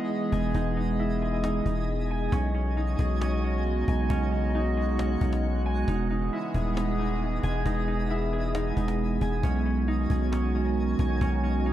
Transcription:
0.00 2.29 E3 medium
0.00 2.29 G#3 medium
0.00 2.29 B3 medium
0.00 1.00 C#4 medium
0.00 0.54 D#4 medium
0.00 0.61 E4 medium
0.00 2.29 E4 medium
0.00 1.21 G#4 medium
0.00 2.29 G#4 loud
0.00 2.29 D#5 medium
0.00 2.29 G#5 medium
0.10 cajon slap soft
0.32 0.54 E1 loud
0.32 1.82 G#5 loud
0.32 cajon bass medium
0.55 1.62 E1 loud
0.55 0.76 D#4 medium
0.55 cajon bass loud
0.77 1.43 D#4 medium
0.77 cajon slap soft
0.84 cajon slap soft
0.92 cajon slap soft
0.99 2.83 E4 medium
0.99 cajon slap soft
1.22 2.99 G#4 medium
1.44 1.65 D#4 medium
1.44 cajon slap loud
1.66 2.30 E1 loud
1.66 2.76 D#4 medium
1.66 cajon bass medium
1.88 cajon slap soft
2.10 3.61 G#5 medium
2.10 cajon slap soft
2.18 cajon slap soft
2.25 cajon slap soft
2.32 2.96 B1 loud
2.32 5.84 C#3 medium
2.32 11.72 G#3 medium
2.32 5.84 B3 medium
2.32 2.54 C#4 loud
2.32 5.84 D#4 medium
2.32 5.84 F#4 medium
2.32 5.84 C#5 medium
2.32 7.62 D#5 medium
2.32 4.08 G#5 medium
2.32 cajon bass loud
2.54 3.20 C#4 medium
2.54 cajon slap soft
2.77 4.54 D#4 medium
2.77 cajon slap soft
2.99 3.84 B1 loud
2.99 4.76 G#4 medium
2.99 cajon bass medium
3.21 3.43 C#4 medium
3.21 cajon slap loud
3.44 4.10 C#4 medium
3.44 cajon slap soft
3.66 cajon slap soft
3.88 4.09 B1 loud
3.88 5.38 G#5 loud
3.88 cajon bass medium
4.05 cajon slap soft
4.10 5.17 B1 loud
4.10 4.32 C#4 loud
4.10 5.86 F#5 medium
4.10 cajon bass loud
4.32 4.98 C#4 medium
4.32 cajon slap soft
4.55 5.88 D#4 medium
4.55 cajon slap soft
4.77 6.54 G#4 medium
4.99 5.21 C#4 medium
4.99 cajon slap loud
5.21 5.85 B1 loud
5.21 8.11 C#4 medium
5.21 cajon bass medium
5.33 cajon slap loud
5.66 7.16 G#5 medium
5.66 cajon slap soft
5.71 cajon slap soft
5.77 cajon slap soft
5.82 cajon slap soft
5.88 6.30 E1 loud
5.88 9.40 E3 medium
5.88 11.72 B3 medium
5.88 6.10 D#4 loud
5.88 9.40 E4 medium
5.88 9.40 G#4 medium
5.88 9.40 D#5 medium
5.88 9.40 G#5 medium
5.88 cajon bass loud
6.10 6.76 D#4 medium
6.10 cajon slap soft
6.32 7.72 E4 medium
6.32 cajon slap soft
6.54 7.40 D#1 loud
6.54 8.32 G#4 medium
6.54 cajon bass medium
6.77 6.98 D#4 medium
6.77 cajon slap loud
6.99 7.65 D#4 medium
6.99 cajon slap soft
7.21 cajon slap soft
7.43 7.65 E1 loud
7.43 8.93 G#5 loud
7.43 cajon bass medium
7.60 cajon slap soft
7.66 8.73 E1 loud
7.66 7.87 D#4 medium
7.66 cajon bass loud
7.88 8.54 D#4 medium
7.88 cajon slap soft
8.10 9.94 E4 medium
8.10 cajon slap soft
8.32 10.11 G#4 medium
8.32 cajon slap soft
8.55 8.76 D#4 medium
8.55 cajon slap loud
8.77 9.19 E1 loud
8.77 9.87 D#4 medium
8.77 cajon bass medium
8.88 cajon slap loud
8.99 cajon slap soft
9.21 9.43 E1 loud
9.21 10.72 G#5 medium
9.21 cajon bass medium
9.43 10.07 B1 loud
9.43 11.72 D#3 medium
9.43 11.19 C#4 medium
9.43 9.65 C#4 loud
9.43 11.72 D#4 medium
9.43 11.72 F#4 loud
9.43 11.72 C#5 medium
9.43 11.72 G#5 medium
9.43 cajon bass loud
9.65 10.31 C#4 medium
9.65 cajon slap soft
9.88 11.65 D#4 medium
9.88 cajon slap soft
10.10 10.95 B1 loud
10.10 11.72 G#4 medium
10.10 cajon bass medium
10.32 10.55 C#4 medium
10.32 cajon slap loud
10.55 11.21 C#4 medium
10.55 cajon slap soft
10.77 cajon slap soft
10.99 11.20 B1 loud
10.99 11.72 G#5 medium
10.99 cajon bass loud
11.16 cajon slap soft
11.21 11.72 B1 loud
11.21 11.43 C#4 loud
11.21 11.72 D#4 medium
11.21 cajon bass loud
11.43 11.72 C#4 medium
11.43 cajon slap soft
11.66 11.72 D#4 medium
11.66 cajon slap soft

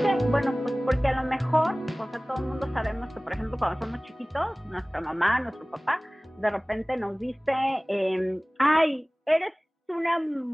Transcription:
0.00 0.89 C#3 medium
0.00 0.87 G#3 medium
0.00 0.89 A3 medium
0.00 0.88 B3 medium
0.00 0.88 C#4 medium
0.00 0.88 E4 medium
0.00 0.89 E4 medium
0.00 0.89 B4 loud
0.20 0.37 A1 loud
0.20 closed hi-hat soft
0.43 closed hi-hat soft
0.68 closed hi-hat soft
0.91 1.10 B1 medium
0.91 2.35 C#3 medium
0.91 2.35 A3 medium
0.91 4.26 B3 medium
0.91 2.35 E4 medium
0.91 kick loud
0.91 closed hi-hat medium
1.40 1.59 B2 medium
1.40 closed hi-hat medium
1.64 1.90 A3 medium
1.64 1.90 C#4 medium
1.64 1.90 E4 medium
1.64 1.90 F#4 medium
1.64 closed hi-hat soft
1.88 snare loud
1.88 closed hi-hat medium
2.13 closed hi-hat soft
2.35 2.55 C#2 medium
2.35 6.68 E3 medium
2.35 4.26 B3 medium
2.35 4.27 D#4 medium
2.35 4.27 E4 medium
2.35 4.28 F#4 medium
2.35 6.68 D#5 medium
2.35 closed hi-hat medium
2.61 2.79 C#2 medium
2.61 closed hi-hat soft
2.84 kick loud
2.84 closed hi-hat medium
3.10 closed hi-hat soft
3.33 3.97 C#2 medium
3.33 kick medium
3.33 closed hi-hat medium
3.59 closed hi-hat soft
3.82 snare loud
3.82 closed hi-hat medium
4.07 closed hi-hat soft
4.29 4.49 E1 medium
4.29 8.61 G#3 medium
4.29 6.69 F#4 medium
4.29 closed hi-hat soft
4.56 4.73 G#1 medium
4.56 closed hi-hat soft
4.78 4.97 E1 medium
4.78 kick loud
4.78 closed hi-hat medium
5.04 closed hi-hat soft
5.27 5.46 E2 medium
5.27 closed hi-hat medium
5.51 6.17 B3 medium
5.51 6.18 D#4 medium
5.51 6.18 F#4 medium
5.51 6.18 G#4 loud
5.51 closed hi-hat soft
5.76 snare loud
5.76 closed hi-hat medium
6.01 closed hi-hat soft
6.23 6.43 E1 medium
6.23 6.50 B3 medium
6.23 6.50 D#4 medium
6.23 6.51 F#4 medium
6.23 6.51 G#4 medium
6.23 closed hi-hat medium
6.49 6.66 E1 medium
6.49 closed hi-hat soft
6.72 6.91 A1 medium
6.72 8.63 C#3 medium
6.72 8.63 A3 medium
6.72 8.63 E4 medium
6.72 kick loud
6.72 closed hi-hat medium
6.98 7.48 A1 medium
6.98 closed hi-hat soft
7.20 kick soft
7.20 closed hi-hat medium
7.46 7.63 A2 medium
7.46 closed hi-hat soft
7.67 8.62 B3 medium
7.67 8.62 C#4 medium
7.67 8.63 E4 medium
7.67 8.63 B4 loud
7.67 snare loud
7.67 closed hi-hat medium
7.94 closed hi-hat soft
8.17 8.36 E2 medium
8.17 closed hi-hat soft
8.43 closed hi-hat soft

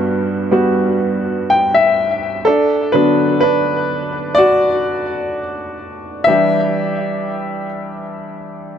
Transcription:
0.00 2.42 G2 medium
0.00 0.49 G3 soft
0.00 0.49 B3 soft
0.00 0.50 F#4 medium
0.51 1.46 G3 soft
0.51 1.46 B3 soft
0.51 1.47 F#4 medium
1.50 1.72 G5 medium
1.74 2.42 E5 medium
2.45 2.91 D4 medium
2.45 2.95 A4 medium
2.92 4.33 D3 soft
2.92 4.34 F#3 soft
2.92 4.34 B3 medium
2.92 3.39 D4 medium
2.92 3.38 B4 medium
3.40 4.34 D4 medium
3.40 4.40 B4 medium
4.35 6.24 F#4 medium
4.35 6.32 D5 medium
6.24 7.65 E3 medium
6.24 7.66 G3 soft
6.24 7.66 D4 medium
6.24 8.78 G4 medium
6.24 8.78 E5 medium

